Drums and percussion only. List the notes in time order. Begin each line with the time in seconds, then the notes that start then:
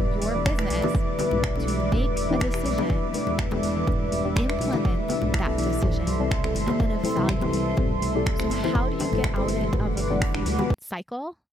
0.22 open hi-hat
0.46 finger snap, kick, muted conga
0.59 finger snap
0.70 open hi-hat, high conga
0.82 muted conga, low conga
0.95 kick
1.19 open hi-hat, muted conga, low conga
1.31 mid tom, high conga
1.44 finger snap, kick
1.56 muted conga
1.67 open hi-hat, high conga
1.80 high conga
1.92 kick, mid tom, muted conga
2.17 open hi-hat
2.40 finger snap, kick, muted conga
2.54 finger snap
2.65 open hi-hat, high conga
2.78 muted conga, low conga
2.90 kick
3.14 open hi-hat, muted conga, high conga
3.27 high conga
3.39 finger snap, kick, mid tom
3.51 muted conga, high conga, low conga
3.63 open hi-hat, high conga
3.87 kick, mid tom, muted conga, high conga
4.12 open hi-hat
4.36 finger snap, kick, muted conga
4.50 finger snap
4.61 open hi-hat, high conga
4.73 muted conga, low conga
4.85 kick
5.08 open hi-hat, muted conga, low conga
5.22 mid tom, high conga
5.34 finger snap, kick
5.46 muted conga
5.57 open hi-hat, high conga
5.70 high conga
5.82 kick, mid tom, muted conga
6.07 open hi-hat
6.31 finger snap, kick, muted conga
6.44 finger snap
6.55 open hi-hat, high conga
6.68 muted conga, low conga
6.80 kick
7.04 open hi-hat, muted conga, high conga
7.16 high conga
7.29 finger snap, kick, mid tom
7.41 muted conga, high conga, low conga
7.53 open hi-hat, high conga
7.77 kick, mid tom, muted conga, high conga
8.02 open hi-hat
8.26 finger snap, kick, muted conga
8.40 finger snap
8.50 open hi-hat, high conga
8.64 muted conga, low conga
8.75 kick
8.99 open hi-hat, muted conga, low conga
9.12 mid tom, high conga
9.24 finger snap, kick
9.36 muted conga
9.48 open hi-hat, high conga
9.61 high conga
9.73 kick, mid tom, muted conga
9.97 open hi-hat
10.22 finger snap, kick, muted conga
10.35 finger snap
10.46 open hi-hat, high conga
10.59 muted conga, low conga
10.70 kick